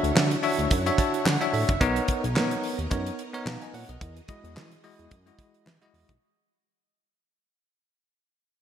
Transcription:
Already playing: string machine D3 E4 F#4 C#5, tine electric piano D4 F#4 C#5 E5
0.03 analog synth bass D2, closed hi-hat
0.15 analog synth bass D3, snare, clap
0.31 closed hi-hat
0.43 tine electric piano D4 F#4 C#5 E5, open hi-hat
0.59 analog synth bass D2, closed hi-hat
0.71 analog synth bass F#2, kick, closed hi-hat
0.86 tine electric piano D4 F#4 C#5 E5, closed hi-hat
0.98 tine electric piano A5, kick, closed hi-hat
1.14 closed hi-hat
1.26 analog synth bass D3, tine electric piano F#5, snare, clap
1.41 tine electric piano D4 F#4 C#5 E5, closed hi-hat
1.53 analog synth bass A2, tine electric piano E5, open hi-hat
1.69 analog synth bass F#1, kick, closed hi-hat
1.81 analog synth bass B1, tine electric piano B3 D#4 A#4 C#5, string machine B3 D#4 A#4, kick, closed hi-hat
1.96 closed hi-hat
2.08 kick, closed hi-hat
2.24 analog synth bass B1, closed hi-hat
2.35 analog synth bass B2, tine electric piano B3 D#4 A#4 C#5, snare, clap
2.51 closed hi-hat
2.63 open hi-hat
2.79 analog synth bass D#2, closed hi-hat
2.90 analog synth bass F#2, tine electric piano B3 D#4 A#4 C#5, kick, closed hi-hat
3.06 closed hi-hat
3.19 closed hi-hat
3.34 tine electric piano B3 D#4 A#4 C#5, closed hi-hat
3.46 analog synth bass B2, tine electric piano F5 A#5, snare, clap
3.62 tine electric piano D#5 G#5, closed hi-hat
3.74 analog synth bass A#2, tine electric piano C#5 F#5, open hi-hat
3.89 analog synth bass B1, tine electric piano A#4 D#5, closed hi-hat
4.01 analog synth bass E2, string machine E3 F#4 G#4 D#5, kick, closed hi-hat
4.16 closed hi-hat
4.28 tine electric piano G#3 E4 F#4 D#5, kick, closed hi-hat
4.44 analog synth bass E2, closed hi-hat
4.56 analog synth bass E3, snare, clap
4.71 closed hi-hat
4.84 tine electric piano G#3 E4 F#4 D#5, open hi-hat
4.99 analog synth bass E2, closed hi-hat
5.11 analog synth bass F#2, kick, closed hi-hat
5.26 tine electric piano G#3 E4 F#4 D#5, closed hi-hat
5.39 kick, closed hi-hat
5.54 closed hi-hat
5.66 analog synth bass E3, snare, clap
5.82 tine electric piano G#3 E4 F#4 D#5, closed hi-hat
5.94 analog synth bass E2, open hi-hat
6.09 analog synth bass B1, kick, closed hi-hat

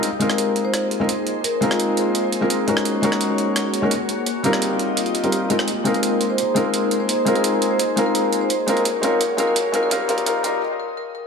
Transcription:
0.03 ambient pad A#3 D#4 G#4 C5, closed hi-hat
0.19 felt piano G#3 C4 D#4 F4 A#4, closed hi-hat
0.29 marimba A#4, cross-stick, closed hi-hat
0.38 closed hi-hat
0.56 closed hi-hat
0.65 marimba C5
0.74 cross-stick, closed hi-hat
0.91 closed hi-hat
1.00 felt piano G#3 C4 D#4 F4 A#4
1.09 closed hi-hat
1.27 closed hi-hat
1.44 marimba A#4, closed hi-hat
1.61 felt piano G#3 C4 D#4 F4 A#4, closed hi-hat
1.71 marimba F4, cross-stick, closed hi-hat
1.80 closed hi-hat
1.97 closed hi-hat
2.15 closed hi-hat
2.32 closed hi-hat
2.41 felt piano G#3 C4 D#4 F4 A#4
2.50 closed hi-hat
2.67 felt piano G#3 C#4 D#4 F#4 A#4, closed hi-hat
2.77 cross-stick
2.85 ambient pad F#4 C#5, closed hi-hat
3.02 felt piano G#3 C#4 D#4 F#4 A#4, closed hi-hat
3.12 cross-stick, closed hi-hat
3.21 closed hi-hat
3.38 closed hi-hat
3.56 cross-stick, closed hi-hat
3.74 closed hi-hat
3.82 felt piano G#3 C#4 D#4 F#4 A#4
3.91 closed hi-hat
4.09 closed hi-hat
4.26 ambient pad F4 G4 D#5, closed hi-hat
4.43 felt piano G3 C4 D#4 F4 A#4, closed hi-hat
4.53 cross-stick, closed hi-hat
4.62 closed hi-hat
4.79 closed hi-hat
4.97 closed hi-hat
5.06 closed hi-hat
5.15 closed hi-hat
5.23 felt piano G3 C4 D#4 F4 A#4, closed hi-hat
5.32 closed hi-hat
5.50 felt piano G#3 C4 D#4 F4 A#4, closed hi-hat
5.59 cross-stick
5.68 ambient pad D#4 G#4 C5, closed hi-hat
5.84 felt piano G#3 C4 D#4 F4 A#4, closed hi-hat
5.94 marimba A#4, closed hi-hat
6.03 closed hi-hat
6.21 closed hi-hat
6.30 marimba C5
6.38 closed hi-hat
6.54 felt piano G#3 C4 D#4 F4 A#4, closed hi-hat
6.65 marimba A#4
6.74 closed hi-hat
6.91 closed hi-hat
7.00 marimba C5
7.09 closed hi-hat
7.25 felt piano G#3 C4 D#4 F4 A#4, closed hi-hat
7.35 marimba A#4, closed hi-hat
7.44 closed hi-hat
7.62 closed hi-hat
7.71 marimba C5
7.79 closed hi-hat
7.96 felt piano G#3 C4 D#4 F4 A#4, closed hi-hat
8.06 marimba A#4
8.15 closed hi-hat
8.33 closed hi-hat
8.41 marimba C5
8.50 ambient pad A#3 F#4 C#5, closed hi-hat
8.67 felt piano G#3 C4 D#4 F4 A#4, closed hi-hat
8.77 marimba A#4, closed hi-hat
8.85 closed hi-hat
9.01 felt piano G#3 C4 D#4 F4 A#4, closed hi-hat
9.12 marimba A#4
9.21 closed hi-hat
9.37 felt piano G#3 C4 D#4 F4 A#4, closed hi-hat
9.47 marimba A#4
9.56 closed hi-hat
9.72 felt piano G#3 C4 D#4 F4 A#4, closed hi-hat
9.83 marimba A#4
9.90 felt piano G3 C4 D#4 F4 A#4, ambient pad F4 G4 D#5, marimba A#4, closed hi-hat
10.07 felt piano G3 C4 D#4 F4 A#4, marimba A#4, closed hi-hat
10.18 closed hi-hat
10.25 felt piano G3 C4 D#4 F4 A#4, marimba A#4, closed hi-hat
10.43 felt piano G3 C4 D#4 F4 A#4, marimba A#4, closed hi-hat
10.62 marimba A#4
10.80 marimba A#4
10.97 marimba A#4
11.15 marimba A#4

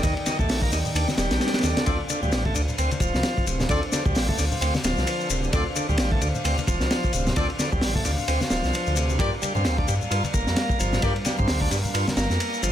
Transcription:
Already playing: string section D#3 D#4 D5 G5
0.03 detuned saw bass D#2, tonewheel organ D#3, kick, ride, shaker
0.17 ride
0.26 tonewheel organ D#3, snare, ride, high conga, shaker
0.39 detuned saw bass D#2, tonewheel organ A3, kick, low conga, shaker
0.49 detuned saw bass A#1, snare, open hi-hat, shaker
0.62 tonewheel organ A#3, kick, high conga, shaker
0.72 detuned saw bass D#2, tonewheel organ D#3, snare, ride, shaker
0.85 low conga, shaker
0.95 detuned saw bass D#2, tonewheel organ D4, ride, swell, shaker
1.08 snare, high conga, shaker
1.18 detuned saw bass D#1, tonewheel organ G3, snare, ride, shaker
1.31 detuned saw bass A#1, snare, ride, shaker
1.40 snare, ride, shaker
1.47 snare, ride
1.54 snare, ride, shaker
1.59 snare, ride
1.63 detuned saw bass D#2, tonewheel organ D3, snare, ride, shaker
1.77 snare, ride, high conga, shaker
1.86 detuned saw bass D2, tonewheel organ D3, string section D3 D4 C5 F5, horn section C4 F4 A4 D5, kick, ride, shaker
2.09 tonewheel organ D3, ride, high conga, shaker
2.22 detuned saw bass D2, tonewheel organ G3, muted conga, low conga, shaker
2.32 detuned saw bass A1, snare, ride, shaker
2.45 tonewheel organ A3, kick, high conga
2.55 detuned saw bass D2, tonewheel organ D3, ride, muted conga, shaker
2.68 low conga, shaker
2.78 detuned saw bass D2, tonewheel organ C4, ride, shaker
2.91 ride, high conga, shaker
3.00 detuned saw bass D1, tonewheel organ F3, kick, ride, shaker
3.14 detuned saw bass C2, snare, shaker
3.23 snare, ride, shaker
3.37 kick, shaker
3.46 detuned saw bass D1, tonewheel organ C3, ride, shaker
3.60 snare, high conga, low conga, shaker
3.69 detuned saw bass D2, tonewheel organ D3, horn section C4 F4 A4 D5, kick, ride, shaker
3.83 ride
3.92 tonewheel organ D3, snare, ride, high conga, shaker
4.06 detuned saw bass D2, tonewheel organ G3, kick, muted conga, low conga, shaker
4.15 detuned saw bass A1, snare, open hi-hat, shaker
4.29 tonewheel organ A3, kick, high conga
4.38 detuned saw bass D2, tonewheel organ D3, snare, ride, muted conga, shaker
4.51 muted conga, low conga, shaker
4.61 detuned saw bass D2, tonewheel organ C4, ride, shaker
4.74 snare, high conga, shaker
4.84 detuned saw bass D1, tonewheel organ F3, snare, ride, shaker
4.97 detuned saw bass C2, snare, shaker
5.07 ride, shaker
5.20 shaker
5.30 detuned saw bass D1, tonewheel organ C3, ride, shaker
5.43 high conga, shaker
5.53 detuned saw bass D2, tonewheel organ D3, horn section C4 F4 A4 D5, kick, ride, shaker
5.76 tonewheel organ D3, ride, high conga, shaker
5.89 detuned saw bass D2, tonewheel organ G3, muted conga, low conga, shaker
5.98 detuned saw bass A1, snare, ride, shaker
6.12 tonewheel organ A3, kick, high conga
6.21 detuned saw bass D2, tonewheel organ D3, ride, muted conga, shaker
6.34 low conga, shaker
6.44 detuned saw bass D2, tonewheel organ C4, ride, shaker
6.58 ride, high conga, shaker
6.67 detuned saw bass D1, tonewheel organ F3, kick, ride, shaker
6.80 detuned saw bass C2, snare, shaker
6.91 snare, ride, shaker
7.04 kick, shaker
7.13 detuned saw bass D1, tonewheel organ C3, ride, shaker
7.26 snare, high conga, low conga, shaker
7.36 detuned saw bass D2, tonewheel organ D3, horn section C4 F4 A4 D5, kick, ride, shaker
7.50 ride
7.59 tonewheel organ D3, snare, ride, high conga, shaker
7.72 detuned saw bass D2, tonewheel organ G3, kick, muted conga, low conga, shaker
7.81 detuned saw bass A1, snare, open hi-hat, shaker
7.95 tonewheel organ A3, kick, high conga
8.05 detuned saw bass D2, tonewheel organ D3, snare, ride, muted conga, shaker
8.18 muted conga, low conga, shaker
8.28 detuned saw bass D2, tonewheel organ C4, ride, shaker
8.41 snare, high conga, shaker
8.50 detuned saw bass D1, tonewheel organ F3, snare, ride, shaker
8.64 detuned saw bass C2, snare, shaker
8.73 ride, shaker
8.86 detuned saw bass D2, shaker
8.96 tonewheel organ C3, ride, shaker
9.09 high conga, shaker
9.19 detuned saw bass G2, tonewheel organ G3, string section G3 A#4, horn section A#3 F4 G4 D5, kick, ride, shaker
9.42 tonewheel organ G3, ride, high conga, shaker
9.55 detuned saw bass G2, tonewheel organ C4, muted conga, low conga, shaker
9.65 detuned saw bass D2, snare, ride, shaker
9.78 tonewheel organ D4, kick, high conga
9.88 detuned saw bass G2, tonewheel organ G3, ride, muted conga, shaker
10.01 low conga, shaker
10.10 detuned saw bass G2, tonewheel organ F4, ride, shaker
10.24 ride, high conga, shaker
10.33 detuned saw bass G1, tonewheel organ A#3, kick, ride, shaker
10.47 detuned saw bass F2, snare, shaker
10.56 snare, ride, shaker
10.69 kick, shaker
10.80 detuned saw bass G1, tonewheel organ F3, ride, shaker
10.92 snare, high conga, low conga, shaker
11.02 detuned saw bass G2, tonewheel organ G3, horn section A#3 F4 G4 D5, kick, ride, shaker
11.16 ride
11.25 tonewheel organ G3, snare, ride, high conga, shaker
11.38 detuned saw bass G2, tonewheel organ C4, kick, muted conga, low conga, shaker
11.48 detuned saw bass D2, snare, open hi-hat, shaker
11.61 tonewheel organ D4, kick, high conga
11.71 detuned saw bass G2, tonewheel organ G3, snare, ride, muted conga, shaker
11.84 muted conga, low conga, shaker
11.94 detuned saw bass G2, tonewheel organ F4, ride, shaker
12.07 snare, high conga, shaker
12.17 detuned saw bass G1, tonewheel organ A#3, snare, ride, shaker
12.30 detuned saw bass F2, snare, shaker
12.40 ride, shaker
12.53 shaker
12.63 detuned saw bass G1, tonewheel organ F3, ride, shaker

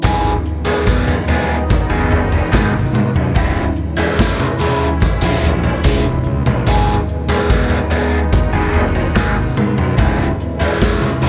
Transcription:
Already playing: analog synth pad G#3
0.02 fingered electric bass G#1, analog synth pad D#3 B3 D#4, overdriven electric guitar G#3 B3 D#4 G#4, kick, floor tom, maracas
0.24 maracas
0.45 maracas
0.65 overdriven electric guitar G#3 B3 D#4 G#4, floor tom, maracas
0.86 overdriven electric guitar G#3 B3 D#4 G#4, kick, maracas
1.08 floor tom, maracas
1.28 overdriven electric guitar G#3 B3 D#4 G#4, floor tom, maracas
1.70 kick, floor tom, maracas
1.89 fingered electric bass F#1, overdriven electric guitar G#3 B3 D#4 G#4, maracas
2.10 fingered electric bass F#1, floor tom, maracas
2.32 floor tom
2.52 fingered electric bass G#1, overdriven electric guitar G#3 B3 D#4 G#4, kick, snare, mid tom, maracas
2.74 muted overdriven electric guitar stroke
2.92 fingered electric bass G#2, mid tom, maracas
3.15 fingered electric bass F#2, floor tom, maracas
3.35 fingered electric bass C#1, overdriven electric guitar G#2 C#3 G#3 E4, analog synth pad E3 G#3 C#4 E4, kick, floor tom, maracas
3.56 maracas
3.76 maracas
3.96 overdriven electric guitar G#2 C#3 G#3 E4, floor tom, maracas
4.16 overdriven electric guitar G#2 C#3, kick, maracas
4.20 overdriven electric guitar G#3 E4, snare
4.37 mid tom, maracas
4.58 overdriven electric guitar G#2 C#3 G#3 E4, floor tom, maracas
5.00 kick, floor tom, maracas
5.21 fingered electric bass A#1, overdriven electric guitar G#2 C#3 G#3 E4, floor tom, maracas
5.42 fingered electric bass A#1, floor tom, maracas
5.64 floor tom
5.83 fingered electric bass C#1, overdriven electric guitar G#2 C#3 G#3 E4, kick, mid tom, maracas
6.05 muted overdriven electric guitar stroke
6.24 fingered electric bass C#2, maracas
6.46 fingered electric bass A#1, floor tom, mid tom, maracas
6.66 fingered electric bass G#1, analog synth pad D#3 B3 D#4, overdriven electric guitar G#3 B3 D#4 G#4, kick, floor tom, maracas
6.88 maracas
7.08 maracas
7.29 overdriven electric guitar G#3 B3 D#4 G#4, floor tom, maracas
7.50 overdriven electric guitar G#3 B3 D#4 G#4, kick, maracas
7.70 floor tom, maracas
7.91 overdriven electric guitar G#3 B3 D#4 G#4, floor tom, maracas
8.33 kick, floor tom, maracas
8.53 fingered electric bass F#1, overdriven electric guitar G#3 B3 D#4 G#4, maracas
8.74 fingered electric bass F#1, floor tom, maracas
8.95 floor tom
9.15 fingered electric bass G#1, overdriven electric guitar G#3 B3 D#4 G#4, kick, snare, mid tom, maracas
9.36 muted overdriven electric guitar stroke
9.56 fingered electric bass G#2, mid tom, maracas
9.77 fingered electric bass F#2, floor tom, maracas
9.97 fingered electric bass C#1, overdriven electric guitar G#2 C#3 G#3 E4, analog synth pad E3 C#4 E4, kick, floor tom, maracas
10.19 maracas
10.40 maracas
10.60 overdriven electric guitar G#2 C#3 G#3 E4, floor tom, maracas
10.80 overdriven electric guitar G#2 C#3 G#3 E4, kick, snare, maracas
11.02 mid tom, maracas
11.22 overdriven electric guitar G#2 C#3 G#3 E4, floor tom, maracas

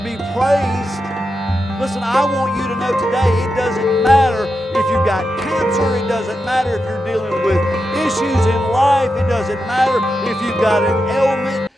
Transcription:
Already playing: tanpura G2 D3 G3, santur D#5
0.19 tanpura G2, santur F5, tabla te
0.30 tabla te
0.41 santur G5, tabla ke
0.51 tabla te
0.62 santur A5, tabla tin, tabla ge
0.69 tanpura D3, santur A5
0.74 santur A5
0.81 santur A5
0.86 santur A5
0.94 santur A5
0.99 santur A5
1.04 santur A5, tabla na
1.10 santur A5
1.16 tanpura G3, santur A5
1.48 tabla tin, tabla ge
1.69 tanpura G3, tabla na
1.92 tabla tin
2.13 santur C5, tabla na
2.19 tanpura G2
2.35 tabla te
2.46 tabla te
2.56 santur D5, tabla ke
2.67 tanpura D3, tabla te
2.79 santur D#5, tabla te
2.90 santur C5, tabla te
3.01 santur A#4, tabla ke
3.12 tabla te
3.22 tanpura D3, santur A4, tabla tin, tabla ge
3.33 santur A4
3.39 santur A4
3.44 santur A4
3.51 santur A4
3.59 santur A4
3.66 santur A4, tabla na
3.71 tanpura G3, santur A4
3.76 santur A4
3.81 santur A4
3.87 tabla na
4.09 tabla tin, tabla ge
4.20 tanpura G3
4.30 tabla na
4.52 tabla tin
4.70 tanpura G2
4.75 santur C5
4.95 tabla na, tabla ge
5.16 tanpura D3, santur D5, tabla te
5.38 santur D#5, tabla te
5.48 santur C5, tabla te
5.59 santur A#4, tabla ke
5.66 tanpura G3, tabla te
5.74 santur A#4
5.79 santur A4, tabla tin, tabla ge
6.15 tanpura G3
6.23 tabla te
6.33 tabla te
6.44 tabla ke
6.55 tabla te
6.64 tanpura G2, tabla tin, tabla ge
6.87 tabla na
7.08 tabla tin
7.13 tanpura D3
7.31 santur C5
7.36 santur C5
7.44 santur C5
7.49 santur C5, tabla na, tabla ge
7.55 santur C5
7.61 tanpura G3, santur C5
7.72 santur D5, tabla te
7.93 santur D#5, tabla te
8.03 santur C5, tabla te
8.07 tanpura G3
8.13 santur A#4, tabla ke
8.24 tabla te
8.34 santur A4, tabla tin, tabla ge
8.57 tanpura G2
8.78 tabla na
8.98 tabla na
9.05 tanpura D3
9.19 tabla tin, tabla ge
9.40 tabla na
9.53 tanpura G3
9.61 tabla tin
9.78 santur D5
9.86 santur C5
10.00 tanpura G3, tabla na
10.26 santur D5
10.45 tanpura G2, santur D#5, tabla te
10.56 santur C5, tabla te
10.66 tabla ke
10.70 santur A#4
10.77 tabla te
10.87 santur A4, tabla tin, tabla ge
10.95 tanpura D3
11.30 tabla na
11.43 tanpura G3

